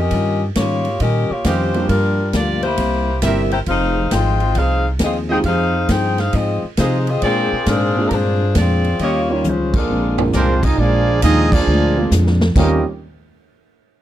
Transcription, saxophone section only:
0.00 0.42 C#4 loud
0.00 0.42 G4 medium
0.00 0.42 A#4 medium
0.00 0.42 D#5 loud
0.57 0.98 A#3 medium
0.57 0.98 F4 medium
0.57 0.98 G4 medium
0.57 0.98 C#5 medium
1.01 1.28 C#4 medium
1.01 1.28 G4 medium
1.01 1.29 A#4 medium
1.01 1.28 D#5 medium
1.32 1.45 A#3 medium
1.32 1.45 F4 medium
1.32 1.45 G4 medium
1.32 1.46 C#5 medium
1.46 1.87 A#3 medium
1.46 1.87 F4 medium
1.46 1.87 G4 medium
1.46 1.87 C5 medium
1.90 2.31 G3 medium
1.90 2.31 D4 medium
1.90 2.31 F4 medium
1.90 2.31 A#4 medium
2.35 2.63 A#3 medium
2.35 2.64 F4 medium
2.35 2.63 G4 medium
2.35 2.64 D5 medium
2.63 3.19 A#3 medium
2.63 3.19 E4 medium
2.63 3.19 G4 medium
2.63 3.19 C5 medium
3.23 3.53 C4 medium
3.23 3.52 G4 medium
3.23 3.51 A#4 medium
3.23 3.53 E5 medium
3.52 3.59 E4 medium
3.52 3.59 A#4 medium
3.52 3.59 C5 medium
3.52 3.58 G5 medium
3.68 4.09 D#4 medium
3.68 4.09 G#4 medium
3.68 4.09 C5 medium
3.68 4.09 F5 loud
4.13 4.57 F4 medium
4.13 4.56 C5 medium
4.13 4.57 D#5 medium
4.13 4.57 G5 loud
4.57 4.86 D#4 medium
4.57 4.86 G#4 medium
4.57 4.86 C5 medium
4.57 4.86 F5 medium
5.03 5.15 C4 medium
5.03 5.16 F4 medium
5.03 5.16 G#4 medium
5.03 5.16 D#5 medium
5.32 5.38 D#4 medium
5.32 5.38 G#4 medium
5.32 5.38 C5 medium
5.32 5.38 G5 loud
5.46 5.87 D#4 medium
5.46 5.87 G#4 medium
5.46 5.87 C5 medium
5.46 5.87 F5 loud
5.90 6.19 D#4 medium
5.90 6.18 G#4 medium
5.90 6.18 C5 medium
5.90 6.19 G5 loud
6.20 6.34 D#4 medium
6.20 6.34 G#4 medium
6.20 6.34 C5 medium
6.20 6.34 F5 medium
6.35 6.64 C4 medium
6.35 6.64 F4 medium
6.35 6.64 G#4 medium
6.35 6.64 D#5 medium
6.79 7.06 G#3 medium
6.79 7.06 D#4 medium
6.79 7.06 F4 medium
6.79 7.06 C5 medium
7.09 7.23 C4 medium
7.09 7.23 F4 medium
7.09 7.23 G#4 medium
7.09 7.23 D#5 medium
7.24 7.65 C4 loud
7.24 7.65 F4 medium
7.24 7.65 G#4 medium
7.24 7.64 D5 loud
7.68 8.07 D4 medium
7.68 8.07 G#4 medium
7.68 8.07 C5 medium
7.68 8.07 F5 medium
8.08 8.12 A#4 medium
8.13 8.57 D4 medium
8.13 8.57 F4 medium
8.13 8.57 G#4 medium
8.13 8.57 C5 medium
8.58 8.99 C4 medium
8.58 8.99 F4 medium
8.58 8.99 G#4 medium
8.58 8.98 D5 medium
9.02 9.31 A#3 medium
9.02 9.30 F4 medium
9.02 9.31 G4 medium
9.02 9.30 C#5 loud
9.31 9.45 A#3 medium
9.31 9.45 F4 medium
9.31 9.45 G4 medium
9.31 9.45 C#5 medium
9.47 9.75 G#3 medium
9.47 9.75 C#4 medium
9.47 9.75 F4 medium
9.47 9.75 C5 medium
9.76 10.30 G#3 medium
9.76 10.31 D4 medium
9.76 10.31 F4 medium
9.76 10.31 A#4 medium

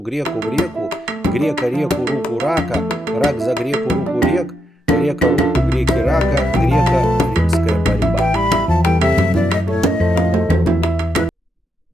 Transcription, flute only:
5.89 6.04 C5 medium
6.06 6.42 D5 medium
6.40 6.58 E5 medium
6.56 6.71 G5 medium
6.71 7.33 A5 medium
8.19 8.37 G5 medium
8.35 8.68 B5 medium
8.69 8.83 A5 medium
8.84 9.00 G5 medium
9.01 9.32 E5 medium
9.36 9.50 D5 medium
9.53 9.59 D#5 medium
9.69 9.88 C#5 medium
9.86 10.51 D#5 medium
11.17 11.23 B4 medium

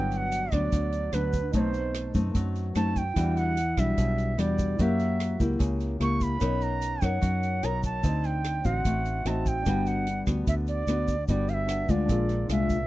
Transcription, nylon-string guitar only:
0.00 0.71 G2 medium
0.00 0.49 F#3 medium
0.00 0.49 B3 medium
0.00 0.49 D4 medium
0.52 1.10 F#3 medium
0.52 1.10 B3 medium
0.52 1.11 D4 medium
0.73 1.52 D3 medium
1.13 1.40 F#3 medium
1.13 1.40 B3 medium
1.13 1.40 D4 medium
1.54 2.33 B2 medium
1.54 2.12 A3 medium
1.54 2.12 C4 medium
1.54 2.12 D#4 medium
2.14 2.72 A3 medium
2.14 2.73 C4 medium
2.14 2.73 D#4 medium
2.35 3.14 F#3 medium
2.75 3.02 A3 medium
2.75 3.02 C4 medium
2.75 3.02 D#4 medium
3.16 3.96 E3 medium
3.16 3.57 G3 medium
3.16 3.57 D4 medium
3.16 3.57 F#4 medium
3.77 4.35 G3 medium
3.77 4.35 D4 soft
3.77 4.35 F#4 medium
3.98 4.77 B2 soft
4.38 4.75 G3 medium
4.38 4.76 D4 medium
4.38 4.76 F#4 medium
4.79 5.58 F#3 medium
4.79 5.37 A#3 medium
4.79 5.37 E4 medium
4.79 5.37 G4 medium
5.40 5.97 A#3 medium
5.40 5.98 E4 medium
5.40 5.98 G4 medium
5.59 6.39 C#3 medium
6.00 6.38 A#3 medium
6.00 6.38 E4 medium
6.00 6.38 G4 medium
6.41 7.20 B3 medium
6.41 6.99 D#4 soft
6.41 6.99 A#4 soft
6.41 6.99 C#5 medium
7.02 7.60 D#4 medium
7.02 7.60 A#4 medium
7.02 7.60 C#5 medium
7.21 8.01 F#3 medium
7.63 8.00 D#4 medium
7.63 8.00 A#4 medium
7.63 8.01 C#5 medium
8.03 8.82 D3 medium
8.03 8.61 C4 soft
8.03 8.61 D#4 medium
8.64 9.22 C4 medium
8.64 9.22 D#4 medium
8.64 9.22 F#4 medium
8.85 9.64 A3 soft
9.26 9.63 C4 medium
9.26 9.63 D#4 medium
9.26 9.64 F#4 medium
9.66 10.45 G3 medium
9.66 10.06 B3 medium
9.66 10.07 D4 soft
9.66 10.07 F#4 medium
10.27 10.85 B3 medium
10.27 10.85 D4 medium
10.27 10.85 F#4 medium
10.47 11.26 D3 soft
10.88 11.14 B3 medium
10.88 11.14 D4 medium
10.88 11.14 F#4 medium
11.29 12.07 G3 medium
11.29 11.86 B3 medium
11.29 11.86 D4 medium
11.29 11.86 F#4 medium
11.89 12.46 G#3 medium
11.89 12.47 D4 medium
11.89 12.47 F4 medium
12.09 12.87 A#2 medium
12.50 12.76 G#3 medium
12.50 12.76 D4 medium
12.50 12.76 F4 medium

